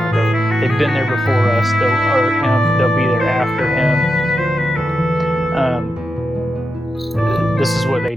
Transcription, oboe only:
0, 0, Header, 1, 2, 480
1, 0, Start_track
1, 0, Key_signature, 0, "minor"
1, 0, Tempo, 758534
1, 77, Time_signature, 6, 3, 24, 8
1, 1037, Tempo, 780234
1, 3437, Tempo, 803213
1, 4957, End_track
2, 0, Start_track
2, 0, Title_t, "Oboe"
2, 0, Program_c, 0, 68
2, 0, Note_on_c, 0, 65, 61
2, 75, Note_off_c, 0, 65, 0
2, 79, Note_on_c, 0, 68, 72
2, 195, Note_off_c, 0, 68, 0
2, 209, Note_on_c, 0, 64, 67
2, 319, Note_on_c, 0, 66, 64
2, 329, Note_off_c, 0, 64, 0
2, 443, Note_on_c, 0, 68, 68
2, 453, Note_off_c, 0, 66, 0
2, 559, Note_on_c, 0, 66, 70
2, 568, Note_off_c, 0, 68, 0
2, 683, Note_on_c, 0, 63, 71
2, 692, Note_off_c, 0, 66, 0
2, 795, Note_on_c, 0, 64, 86
2, 805, Note_off_c, 0, 63, 0
2, 1517, Note_off_c, 0, 64, 0
2, 1521, Note_on_c, 0, 74, 77
2, 1997, Note_on_c, 0, 72, 63
2, 2006, Note_off_c, 0, 74, 0
2, 2120, Note_on_c, 0, 69, 66
2, 2130, Note_off_c, 0, 72, 0
2, 2236, Note_on_c, 0, 71, 76
2, 2246, Note_off_c, 0, 69, 0
2, 2719, Note_on_c, 0, 72, 63
2, 2728, Note_off_c, 0, 71, 0
2, 2844, Note_on_c, 0, 71, 55
2, 2853, Note_off_c, 0, 72, 0
2, 2961, Note_on_c, 0, 69, 54
2, 2970, Note_off_c, 0, 71, 0
2, 3676, Note_off_c, 0, 69, 0
2, 4410, Note_on_c, 0, 74, 64
2, 4649, Note_on_c, 0, 72, 50
2, 4658, Note_off_c, 0, 74, 0
2, 4886, Note_on_c, 0, 71, 53
2, 4895, Note_off_c, 0, 72, 0
2, 4957, Note_off_c, 0, 71, 0
2, 4957, End_track
0, 0, End_of_file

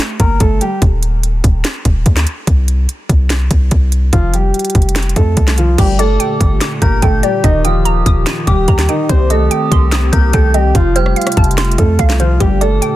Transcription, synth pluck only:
0, 0, Header, 1, 2, 480
1, 0, Start_track
1, 0, Key_signature, -2, "minor"
1, 0, Tempo, 413793
1, 950, Time_signature, 4, 2, 24, 8
1, 15023, End_track
2, 0, Start_track
2, 0, Title_t, "Synth pluck"
2, 0, Program_c, 0, 84
2, 6709, Note_on_c, 0, 67, 102
2, 6949, Note_on_c, 0, 74, 83
2, 7189, Note_on_c, 0, 79, 88
2, 7669, Note_on_c, 0, 86, 92
2, 7909, Note_off_c, 0, 67, 0
2, 8135, Note_off_c, 0, 79, 0
2, 8149, Note_off_c, 0, 74, 0
2, 8149, Note_on_c, 0, 79, 91
2, 8388, Note_on_c, 0, 74, 88
2, 8628, Note_on_c, 0, 75, 98
2, 8629, Note_off_c, 0, 74, 0
2, 8629, Note_off_c, 0, 79, 0
2, 8629, Note_off_c, 0, 86, 0
2, 8869, Note_on_c, 0, 79, 85
2, 9109, Note_on_c, 0, 82, 92
2, 9349, Note_on_c, 0, 87, 90
2, 9589, Note_on_c, 0, 99, 94
2, 9829, Note_off_c, 0, 75, 0
2, 10056, Note_off_c, 0, 82, 0
2, 10069, Note_off_c, 0, 79, 0
2, 10070, Note_on_c, 0, 82, 90
2, 10310, Note_on_c, 0, 79, 85
2, 10549, Note_off_c, 0, 87, 0
2, 10549, Note_off_c, 0, 99, 0
2, 10550, Note_off_c, 0, 79, 0
2, 10550, Note_off_c, 0, 82, 0
2, 10550, Note_on_c, 0, 72, 99
2, 10790, Note_on_c, 0, 75, 82
2, 11030, Note_on_c, 0, 79, 99
2, 11270, Note_on_c, 0, 84, 85
2, 11510, Note_on_c, 0, 87, 96
2, 11750, Note_off_c, 0, 72, 0
2, 11975, Note_off_c, 0, 79, 0
2, 11989, Note_on_c, 0, 79, 88
2, 11990, Note_off_c, 0, 75, 0
2, 12230, Note_on_c, 0, 75, 76
2, 12469, Note_off_c, 0, 79, 0
2, 12469, Note_on_c, 0, 65, 97
2, 12470, Note_off_c, 0, 75, 0
2, 12470, Note_off_c, 0, 84, 0
2, 12470, Note_off_c, 0, 87, 0
2, 12710, Note_on_c, 0, 72, 80
2, 12949, Note_on_c, 0, 77, 88
2, 13189, Note_on_c, 0, 81, 88
2, 13429, Note_on_c, 0, 84, 104
2, 13669, Note_off_c, 0, 65, 0
2, 13896, Note_off_c, 0, 77, 0
2, 13910, Note_off_c, 0, 72, 0
2, 13910, Note_on_c, 0, 77, 92
2, 14149, Note_on_c, 0, 72, 77
2, 14389, Note_off_c, 0, 72, 0
2, 14389, Note_off_c, 0, 81, 0
2, 14389, Note_off_c, 0, 84, 0
2, 14389, Note_on_c, 0, 67, 101
2, 14390, Note_off_c, 0, 77, 0
2, 14629, Note_on_c, 0, 74, 86
2, 14869, Note_on_c, 0, 79, 92
2, 15023, Note_off_c, 0, 67, 0
2, 15023, Note_off_c, 0, 74, 0
2, 15023, Note_off_c, 0, 79, 0
2, 15023, End_track
0, 0, End_of_file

